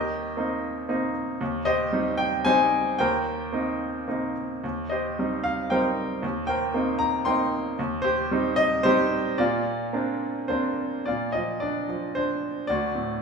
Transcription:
0.00 1.37 D#2 soft
0.00 1.11 G4 medium
0.00 1.11 A#4 medium
0.00 1.11 D#5 medium
0.37 0.87 A#3 soft
0.37 0.88 C4 soft
0.37 0.88 D#4 soft
0.89 1.39 A#3 soft
0.89 1.39 C4 soft
0.89 1.39 D#4 soft
1.41 2.96 D#2 medium
1.65 2.42 G4 medium
1.65 2.42 C5 medium
1.65 2.20 D#5 medium
1.92 2.44 G3 soft
1.92 2.45 C4 soft
1.92 2.45 D#4 soft
2.17 2.46 G5 medium
2.45 2.98 G3 soft
2.45 2.98 C4 soft
2.45 2.98 D#4 medium
2.45 2.96 C5 medium
2.45 3.01 G#5 loud
2.99 4.60 D#2 medium
2.99 4.33 A#4 medium
2.99 4.32 C5 medium
2.99 4.32 G5 medium
3.53 4.06 A#3 soft
3.53 4.07 C4 soft
3.53 4.07 D#4 soft
4.08 4.62 A#3 soft
4.08 4.62 C4 soft
4.08 4.62 D#4 soft
4.64 6.20 D#2 soft
4.90 5.69 G4 soft
4.90 5.68 C5 soft
4.90 5.47 D#5 medium
5.19 5.70 G3 soft
5.19 5.70 C4 soft
5.19 5.71 D#4 soft
5.44 5.69 F5 medium
5.70 6.22 G3 soft
5.70 6.22 C4 soft
5.70 6.22 D#4 soft
5.70 6.20 A#4 medium
5.70 6.19 C5 medium
5.70 6.19 G5 medium
6.23 7.74 D#2 medium
6.47 7.23 A#4 soft
6.47 7.23 C5 soft
6.47 7.01 G5 medium
6.74 7.25 A#3 soft
6.74 7.25 C4 soft
6.74 7.26 D#4 soft
6.99 7.27 A#5 medium
7.25 7.77 A#3 soft
7.25 7.77 C4 soft
7.25 7.78 D#4 soft
7.25 7.75 G5 medium
7.25 7.74 C6 medium
7.79 9.35 D#2 medium
8.02 8.81 G4 medium
8.02 8.53 C5 medium
8.31 8.83 G3 soft
8.31 8.84 C4 soft
8.31 8.84 D#4 soft
8.56 8.85 D#5 medium
8.83 9.37 G3 medium
8.83 9.37 C4 soft
8.83 9.38 D#4 medium
8.83 9.35 G4 medium
8.83 9.34 C5 medium
9.38 11.02 A#2 medium
9.38 10.46 F4 medium
9.38 10.45 D5 medium
9.93 10.48 A#3 soft
9.93 10.48 C4 soft
9.93 10.48 D4 soft
10.48 11.04 A#3 soft
10.48 11.05 C4 soft
10.48 11.05 D4 soft
10.48 11.07 C5 medium
11.06 12.66 A#2 soft
11.06 11.86 F4 soft
11.06 11.34 D5 medium
11.32 11.87 F3 soft
11.32 11.62 D#5 medium
11.60 12.15 D4 soft
11.60 12.17 D5 medium
11.89 12.67 F3 soft
12.15 12.68 D4 soft
12.15 12.70 C5 medium
12.67 13.21 D2 medium
12.67 13.21 F#4 medium
12.67 13.21 D5 medium
12.95 13.21 A2 soft

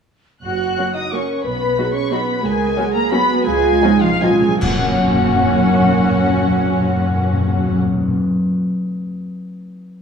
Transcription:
0.44 0.72 F#1 soft
0.44 0.92 F#4 medium
0.44 0.92 F#5 medium
0.44 0.92 F#6 medium
0.78 0.86 F#3 soft
0.78 0.86 A#3 soft
0.78 0.86 C#4 soft
0.78 1.10 F#4 soft
0.78 0.86 F#4 soft
0.94 1.02 D#4 soft
0.94 1.12 D#5 soft
0.94 1.13 D#6 medium
1.12 1.20 F#3 soft
1.12 1.20 A#3 soft
1.12 1.44 C#4 soft
1.12 1.21 C#4 soft
1.12 1.21 F#4 soft
1.12 1.45 A#4 soft
1.12 1.44 C#5 medium
1.12 1.45 C#6 medium
1.44 1.72 B1 medium
1.44 1.95 B3 medium
1.44 1.77 B4 medium
1.44 1.95 B4 medium
1.44 1.94 B5 medium
1.77 1.85 F#3 soft
1.77 1.86 B3 soft
1.77 1.86 D#4 soft
1.77 1.86 F#4 soft
1.77 2.12 G#4 medium
1.94 2.11 C#4 medium
1.94 2.11 C#5 medium
1.94 2.11 C#6 medium
2.11 2.19 F#3 medium
2.11 2.44 B3 medium
2.11 2.19 B3 soft
2.11 2.19 D#4 soft
2.11 2.19 F#4 soft
2.11 2.45 F#4 medium
2.11 2.44 B4 medium
2.11 2.44 B5 medium
2.43 2.71 C#2 medium
2.43 2.94 G#3 medium
2.43 2.93 G#4 medium
2.43 2.78 A#4 medium
2.43 2.94 G#5 medium
2.77 2.85 F#3 soft
2.77 2.86 B3 medium
2.77 2.85 C#4 medium
2.77 2.85 F#4 medium
2.77 3.13 G#4 medium
2.94 3.12 A#3 medium
2.94 3.12 A#4 medium
2.94 3.12 A#5 medium
3.11 3.20 F#3 medium
3.11 3.46 B3 medium
3.11 3.20 B3 medium
3.11 3.19 C#4 medium
3.11 3.19 F#4 medium
3.11 3.47 F#4 medium
3.11 3.46 B4 medium
3.11 3.46 B5 medium
3.45 3.76 C#2 medium
3.45 3.53 C#3 soft
3.45 4.01 G#3 medium
3.45 3.83 F4 medium
3.45 4.01 G#4 loud
3.45 4.01 G#5 medium
3.54 3.61 C#3 soft
3.62 3.70 C#3 soft
3.71 3.78 C#3 soft
3.79 3.87 C#3 soft
3.79 3.91 F3 medium
3.79 3.91 B3 medium
3.79 3.90 C#4 medium
3.79 3.90 D#4 medium
3.84 3.96 C#3 medium
3.84 4.23 D#4 medium
3.97 4.04 C#3 soft
4.01 4.12 C#3 medium
4.01 4.21 F3 medium
4.01 4.21 F4 medium
4.01 4.22 F5 loud
4.13 4.21 C#3 medium
4.20 4.30 C#3 medium
4.20 4.30 F3 medium
4.20 4.61 G#3 medium
4.20 4.30 B3 medium
4.20 4.30 C#4 medium
4.20 4.30 D#4 medium
4.20 4.42 F4 medium
4.20 4.60 G#4 medium
4.20 4.62 G#5 medium
4.31 4.39 C#3 medium
4.40 4.47 C#3 medium
4.49 4.57 C#3 medium
4.60 7.76 F#2 medium
4.60 4.69 F#2 medium
4.60 7.76 F#3 medium
4.60 7.76 A#3 medium
4.60 7.77 A#3 medium
4.60 7.76 C#4 medium
4.60 7.77 C#4 medium
4.60 7.77 F#4 medium
4.60 7.75 F#5 medium
4.60 7.77 F#5 medium
4.60 concert bass drum medium
4.60 crash medium
4.70 4.77 F#2 medium
4.77 4.84 F#2 medium
4.84 4.92 F#2 medium
4.92 4.99 F#2 medium
4.99 5.06 F#2 medium
5.06 5.14 F#2 medium
5.14 5.21 F#2 medium
5.21 5.28 F#2 medium
5.28 5.35 F#2 medium
5.35 5.43 F#2 medium
5.44 5.51 F#2 medium
5.51 5.59 F#2 medium
5.59 5.66 F#2 medium
5.67 5.74 F#2 medium
5.74 5.81 F#2 medium
5.81 5.89 F#2 medium
5.89 5.96 F#2 medium
5.96 6.03 F#2 medium
6.03 6.11 F#2 medium
6.11 6.19 F#2 medium
6.19 6.26 F#2 medium
6.27 6.34 F#2 medium
6.34 6.42 F#2 medium
6.42 6.50 F#2 medium
6.50 6.57 F#2 medium
6.57 6.65 F#2 medium
6.65 6.72 F#2 medium
6.72 6.80 F#2 medium
6.80 6.87 F#2 medium
6.87 6.94 F#2 medium
6.94 7.01 F#2 medium
7.01 7.09 F#2 medium
7.10 7.17 F#2 medium
7.17 7.25 F#2 medium
7.25 7.33 F#2 medium
7.33 7.40 F#2 medium
7.40 7.48 F#2 medium
7.48 7.56 F#2 medium
7.56 7.64 F#2 medium
7.64 7.71 F#2 medium
7.71 7.79 F#2 medium
7.79 7.86 F#2 medium
7.86 7.93 F#2 medium
7.93 8.01 F#2 medium
8.01 8.08 F#2 medium
8.08 8.16 F#2 medium
8.16 8.24 F#2 medium

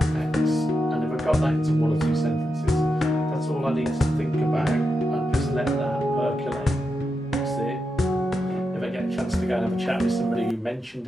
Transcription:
0.01 0.32 D#3 medium
0.01 cajon bass medium
0.34 0.69 A#3 medium
0.34 1.24 D#4 medium
0.34 cajon slap medium
0.69 1.35 F#4 medium
1.19 cajon slap soft
1.33 1.51 D#3 medium
1.33 cajon bass soft
1.68 2.56 D#3 medium
2.01 2.68 A#3 medium
2.01 cajon slap soft
2.20 cajon slap soft
2.67 2.97 D#3 medium
2.67 3.34 F#4 medium
2.67 cajon bass soft
3.01 3.89 D#4 medium
3.01 cajon slap soft
3.67 4.34 A#3 medium
3.86 cajon slap soft
4.00 4.17 D#3 medium
4.00 cajon bass medium
4.33 5.22 D#3 medium
4.33 4.67 F#4 medium
4.67 5.01 A#3 medium
4.67 cajon slap medium
4.86 cajon slap soft
5.01 5.34 F#4 medium
5.33 5.63 C#3 medium
5.33 cajon bass medium
5.67 6.55 C#4 medium
5.67 cajon slap soft
6.01 6.67 G#4 medium
6.52 cajon slap soft
6.67 6.83 C#3 medium
6.67 cajon bass medium
7.00 7.89 C#3 medium
7.33 8.00 C#4 medium
7.33 cajon slap medium
7.51 cajon slap soft
7.98 8.29 F#3 medium
7.98 8.66 F#4 medium
7.98 cajon bass medium
8.32 9.22 F#3 medium
8.32 cajon slap soft
8.66 cajon slap soft
8.85 cajon slap soft
9.00 9.67 A#3 medium
9.00 cajon slap soft
9.18 cajon slap soft
9.33 9.49 F#3 medium
9.33 cajon bass soft
9.33 cajon slap soft
9.67 10.51 F#3 medium
9.67 10.00 F#4 medium
10.00 10.33 A#3 medium
10.00 cajon slap soft
10.35 10.51 F#4 medium

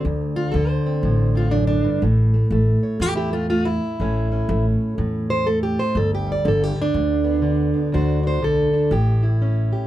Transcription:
0.00 0.54 D3 medium
0.05 0.43 D2 medium
0.05 1.53 D2 medium
0.36 0.53 F4 loud
0.52 0.78 D2 loud
0.52 2.03 D3 medium
0.52 0.68 A4 medium
0.68 1.35 C5 medium
0.86 1.34 C4 soft
1.03 1.81 A1 loud
1.03 2.01 A2 medium
1.35 1.51 C4 soft
1.35 1.53 F4 medium
1.51 1.84 F#2 medium
1.51 1.66 D4 medium
1.67 2.01 D4 loud
1.84 2.03 G2 medium
2.02 2.41 A1 loud
2.02 3.01 A2 medium
2.02 2.33 A3 soft
2.34 2.52 A3 soft
2.50 2.75 A1 loud
2.50 3.32 A3 medium
2.83 3.01 C#5 soft
3.00 3.78 E2 loud
3.00 4.00 A2 medium
3.00 3.14 E4 loud
3.00 3.16 G4 loud
3.16 3.33 E4 medium
3.16 3.33 G4 medium
3.33 3.49 A3 medium
3.33 3.49 F4 medium
3.50 3.67 A3 medium
3.50 3.67 F4 medium
3.65 4.65 E4 loud
4.00 4.38 A1 medium
4.00 4.97 A2 medium
4.00 4.31 C#4 medium
4.32 5.96 C#4 soft
4.49 4.73 A1 loud
4.49 5.45 A3 medium
4.98 5.76 E2 loud
4.98 5.97 A2 medium
5.30 5.47 C5 loud
5.46 5.94 A3 medium
5.46 5.63 A4 medium
5.63 5.80 G4 loud
5.79 5.96 C5 medium
5.95 6.35 G1 loud
5.95 6.93 D2 medium
5.95 6.13 A4 medium
6.15 6.30 G4 loud
6.27 6.79 G3 soft
6.32 6.47 D5 loud
6.45 6.69 G1 loud
6.45 6.74 D3 medium
6.45 6.64 A4 medium
6.64 6.80 G4 medium
6.76 7.41 D3 soft
6.82 7.79 D4 loud
6.94 7.72 D2 loud
6.94 7.91 D2 medium
7.24 7.73 B3 medium
7.42 8.41 D3 medium
7.74 7.94 B3 soft
7.92 8.92 D2 medium
7.92 8.42 D2 loud
7.92 8.22 D4 medium
7.92 8.43 F#4 medium
7.92 8.26 C5 medium
8.23 8.72 D4 soft
8.23 8.43 C5 loud
8.42 8.66 B1 loud
8.42 8.92 D3 medium
8.42 8.93 A4 loud
8.73 8.90 D4 medium
8.91 9.69 A1 loud
8.91 9.87 A2 medium
8.91 9.25 G4 medium
9.23 9.87 E4 medium
9.42 9.87 C#4 medium
9.73 9.87 G4 soft

